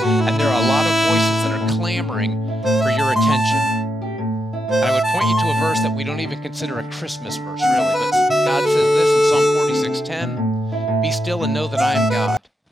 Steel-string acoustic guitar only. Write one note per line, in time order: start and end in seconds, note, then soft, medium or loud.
0.00 0.55 A2 medium
0.00 2.11 E3 medium
0.00 0.39 C#4 medium
0.00 1.81 E4 medium
0.40 1.44 C#4 medium
0.56 1.07 A2 medium
1.07 1.60 A2 medium
1.44 1.95 C#4 medium
1.60 2.12 A2 medium
1.96 3.51 C#4 medium
2.12 2.63 A2 medium
2.48 4.17 E4 medium
2.64 3.14 A2 medium
3.15 3.65 A2 medium
3.51 4.16 C#4 medium
3.66 4.16 A2 medium
4.02 4.16 G4 medium
4.18 4.67 A2 medium
4.53 6.22 E4 medium
4.68 5.19 A2 medium
5.21 5.72 A2 medium
5.56 6.22 C#4 medium
5.73 6.22 A2 medium
6.08 6.22 G4 medium
6.24 6.75 D3 medium
6.60 8.29 D4 medium
6.76 7.28 D3 medium
7.28 7.77 D3 medium
7.63 8.29 C4 medium
7.78 8.28 D3 medium
8.13 10.36 F#4 medium
8.29 8.80 D3 medium
8.66 10.35 D4 medium
8.81 9.32 D3 medium
9.33 9.85 D3 medium
9.69 10.35 C4 medium
9.85 10.20 C3 medium
10.20 10.37 B2 medium
10.37 10.86 A2 medium
10.72 12.37 E4 medium
10.88 11.39 A2 medium
11.40 11.91 A2 medium
11.77 12.37 C#4 medium
11.93 12.37 A2 medium
12.27 12.37 G4 medium